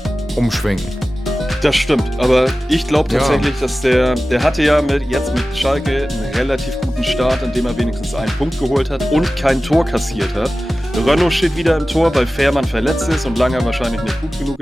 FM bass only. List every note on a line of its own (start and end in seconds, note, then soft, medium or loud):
0.29 0.46 F1 loud
0.78 0.95 F1 medium
1.26 1.35 F1 loud
1.40 1.55 F1 loud
1.74 1.92 F1 medium
2.23 2.40 G1 loud
2.71 2.88 G1 medium
3.19 3.29 G1 medium
3.33 3.48 G1 loud
3.68 3.85 G1 medium
4.16 4.33 C2 loud
4.65 4.82 C2 loud
5.13 5.22 C2 medium
5.27 5.42 C2 loud
5.61 5.79 C2 medium
6.10 6.27 D#1 loud
6.58 6.75 D#1 medium
7.07 7.16 D#1 loud
7.20 7.35 D#1 loud
7.55 7.72 D#1 loud
8.03 8.21 F1 loud
8.52 8.69 F1 medium
9.00 9.09 F1 loud
9.14 9.29 F1 loud
9.49 9.66 F1 loud
9.97 10.14 G1 medium
10.45 10.63 G1 loud
10.94 11.03 G1 medium
11.07 11.22 G1 loud
11.42 11.59 G1 loud
11.90 12.08 C2 loud
12.39 12.56 C2 medium
12.87 12.96 C2 medium
13.01 13.16 C2 loud
13.36 13.53 C2 loud
13.84 14.01 D#1 loud
14.33 14.50 D#1 medium